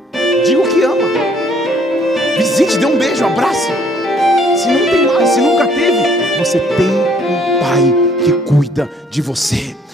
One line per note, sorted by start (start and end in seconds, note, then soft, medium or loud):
0.13 0.22 F3 medium
0.13 0.23 A3 medium
0.13 0.23 C4 medium
0.13 0.21 F4 medium
0.13 0.34 D5 medium
0.22 0.39 A3 soft
0.22 0.40 C4 soft
0.22 0.38 F4 soft
0.32 0.66 C5 medium
0.39 0.47 A3 soft
0.39 0.46 C4 soft
0.39 0.47 F4 soft
0.46 0.62 F3 soft
0.46 0.63 A3 medium
0.46 0.63 C4 soft
0.46 0.63 F4 medium
0.63 0.73 F3 medium
0.63 0.72 A3 medium
0.63 0.73 C4 medium
0.63 0.71 F4 medium
0.63 0.83 A4 medium
0.73 0.90 A3 soft
0.73 0.91 C4 soft
0.73 0.89 F4 soft
0.83 1.01 C5 medium
0.90 0.99 A3 soft
0.90 0.98 C4 soft
0.90 0.98 F4 soft
0.98 1.14 F3 medium
0.98 1.15 A3 medium
0.98 1.15 C4 soft
0.98 1.15 F4 medium
0.98 1.17 A4 medium
1.14 1.23 C3 medium
1.14 1.24 E3 medium
1.14 1.24 G3 medium
1.14 1.23 D4 medium
1.14 1.22 E4 medium
1.14 1.33 G4 medium
1.23 1.42 G3 soft
1.23 1.40 D4 soft
1.23 1.39 E4 soft
1.35 1.52 A4 medium
1.40 1.48 G3 soft
1.40 1.49 D4 soft
1.40 1.49 E4 medium
1.49 1.63 E3 medium
1.49 1.64 G3 medium
1.49 1.64 D4 medium
1.49 1.65 E4 medium
1.49 1.68 A#4 medium
1.64 1.74 C3 medium
1.64 1.74 E3 medium
1.64 1.74 G3 medium
1.64 1.73 D4 medium
1.64 1.72 E4 medium
1.64 2.00 C5 medium
1.73 1.92 G3 soft
1.73 1.91 D4 soft
1.73 1.90 E4 soft
1.91 1.99 G3 soft
1.91 1.99 D4 soft
1.91 1.99 E4 medium
1.99 2.15 E3 medium
1.99 2.15 G3 medium
1.99 2.14 D4 medium
1.99 2.15 E4 medium
1.99 2.18 C5 medium
2.14 2.24 D2 medium
2.14 2.24 A2 medium
2.14 2.24 D3 medium
2.14 2.24 A3 medium
2.14 2.23 D4 medium
2.14 2.22 E4 medium
2.14 2.37 D5 loud
2.24 2.42 D3 soft
2.24 2.41 A3 soft
2.24 2.41 D4 soft
2.24 2.40 E4 soft
2.36 2.70 C5 loud
2.41 2.48 D3 soft
2.41 2.49 A3 soft
2.41 2.50 D4 soft
2.41 2.49 E4 soft
2.49 2.65 D3 medium
2.49 2.65 A3 medium
2.49 2.65 D4 medium
2.49 2.66 E4 medium
2.65 2.75 D2 medium
2.65 2.75 A2 medium
2.65 2.75 D3 medium
2.65 2.75 A3 medium
2.65 2.74 D4 medium
2.65 2.73 E4 medium
2.65 2.89 A4 medium
2.74 2.93 D3 soft
2.74 2.93 A3 soft
2.74 2.92 D4 soft
2.74 2.91 E4 soft
2.88 3.04 C5 medium
2.92 2.99 D3 soft
2.92 3.00 A3 soft
2.92 3.01 D4 medium
2.92 3.00 E4 soft
3.00 3.16 D3 soft
3.00 3.17 A3 medium
3.00 3.17 D4 medium
3.00 3.17 E4 medium
3.00 3.20 A4 medium
3.16 3.26 C3 medium
3.16 3.26 E3 medium
3.16 3.26 G3 medium
3.16 3.26 C4 medium
3.16 3.24 E4 medium
3.16 3.36 G4 medium
3.25 3.44 G3 soft
3.25 3.44 C4 soft
3.25 3.42 E4 soft
3.38 3.55 G4 medium
3.44 3.51 G3 soft
3.44 3.52 C4 soft
3.44 3.51 E4 medium
3.51 3.67 E3 medium
3.51 3.68 G3 medium
3.51 3.68 C4 medium
3.51 3.68 E4 medium
3.51 3.71 A#4 medium
3.68 3.77 C3 medium
3.68 3.77 E3 medium
3.68 3.77 G3 medium
3.68 3.77 C4 medium
3.68 3.76 E4 medium
3.68 4.06 A4 medium
3.77 3.95 G3 soft
3.77 3.94 C4 soft
3.77 3.93 E4 soft
3.94 4.02 G3 soft
3.94 4.02 C4 soft
3.94 4.02 E4 soft
4.02 4.17 E3 soft
4.02 4.17 G3 soft
4.02 4.17 C4 medium
4.02 4.18 E4 medium
4.02 4.18 G4 medium
4.17 4.27 C3 medium
4.17 4.27 F3 medium
4.17 4.27 G3 medium
4.17 4.26 C4 medium
4.17 4.25 F4 medium
4.17 4.39 G5 loud
4.26 4.45 G3 soft
4.26 4.43 C4 soft
4.26 4.42 F4 soft
4.38 4.71 F5 medium
4.43 4.52 G3 soft
4.43 4.52 C4 soft
4.43 4.52 F4 soft
4.52 4.67 F3 medium
4.52 4.68 G3 medium
4.52 4.68 C4 medium
4.52 4.68 F4 medium
4.68 4.77 C3 medium
4.68 4.77 F3 medium
4.68 4.78 G3 medium
4.68 4.77 C4 medium
4.68 4.76 F4 medium
4.68 4.89 D5 medium
4.77 4.95 G3 soft
4.77 4.94 C4 soft
4.77 4.93 F4 soft
4.87 5.05 E5 medium
4.94 5.02 G3 soft
4.94 5.02 C4 medium
4.94 5.02 F4 medium
5.02 5.18 F3 soft
5.02 5.19 G3 soft
5.02 5.19 C4 medium
5.02 5.19 F4 medium
5.02 5.22 C5 medium
5.19 5.28 A#3 medium
5.19 5.28 D4 medium
5.19 5.28 F4 medium
5.19 5.27 A#4 medium
5.19 5.38 G5 medium
5.28 5.46 D4 soft
5.28 5.45 F4 soft
5.28 5.44 A#4 soft
5.39 5.67 F5 medium
5.45 5.52 D4 soft
5.45 5.53 F4 soft
5.45 5.53 A#4 soft
5.53 5.68 A#3 soft
5.53 5.68 D4 soft
5.53 5.69 F4 medium
5.53 5.69 A#4 medium
5.69 5.78 A#3 medium
5.69 5.78 D4 medium
5.69 5.79 F4 medium
5.69 5.77 A#4 medium
5.69 5.90 D5 medium
5.78 5.96 D4 soft
5.78 5.96 F4 soft
5.78 5.95 A#4 soft
5.89 6.06 F5 medium
5.96 6.03 D4 soft
5.96 6.03 F4 soft
5.96 6.03 A#4 soft
6.03 6.19 A#3 soft
6.03 6.19 D4 soft
6.03 6.20 F4 medium
6.03 6.20 D5 medium
6.19 6.28 C3 medium
6.19 6.28 E3 medium
6.19 6.28 G3 medium
6.19 6.28 D4 medium
6.19 6.26 G4 medium
6.19 6.40 D5 medium
6.28 6.46 G3 soft
6.28 6.44 D4 soft
6.28 6.43 G4 soft
6.39 6.72 C5 medium
6.44 6.53 G3 soft
6.44 6.53 D4 soft
6.44 6.53 G4 soft
6.53 6.68 E3 soft
6.53 6.69 G3 medium
6.53 6.69 D4 medium
6.53 6.70 G4 medium
6.69 6.78 C3 medium
6.69 6.78 E3 medium
6.69 6.79 G3 medium
6.69 6.78 D4 medium
6.69 6.77 G4 medium
6.69 6.90 A4 medium
6.78 6.96 G3 soft
6.78 6.95 D4 soft
6.78 6.94 G4 soft
6.88 7.06 C5 medium
6.95 7.03 G3 soft
6.95 7.04 D4 soft
6.95 7.03 G4 medium
7.03 7.18 E3 soft
7.03 7.19 G3 soft
7.03 7.19 D4 medium
7.03 7.20 G4 medium
7.18 7.28 F3 medium
7.18 7.27 A3 medium
7.18 7.28 C4 medium
7.18 7.26 F4 medium
7.18 7.84 F4 medium
7.27 7.45 A3 soft
7.27 7.46 C4 soft
7.27 7.43 F4 soft
7.44 7.54 A3 soft
7.44 7.53 C4 soft
7.44 7.53 F4 soft
7.53 7.67 F3 medium
7.53 7.68 A3 medium
7.53 7.68 C4 medium
7.53 7.69 F4 medium
7.68 7.78 F3 medium
7.68 7.78 A3 medium
7.68 7.78 C4 medium
7.68 7.77 F4 medium
7.78 7.95 A3 soft
7.78 7.96 C4 soft
7.78 7.94 F4 medium
7.95 8.03 A3 medium
7.95 8.02 C4 medium
7.95 8.03 F4 medium
8.03 8.17 F3 medium
8.03 8.19 A3 medium
8.03 8.18 C4 medium
8.03 8.20 F4 medium
8.18 8.33 F3 medium
8.18 8.34 A3 medium
8.18 8.34 C4 medium
8.18 8.34 F4 medium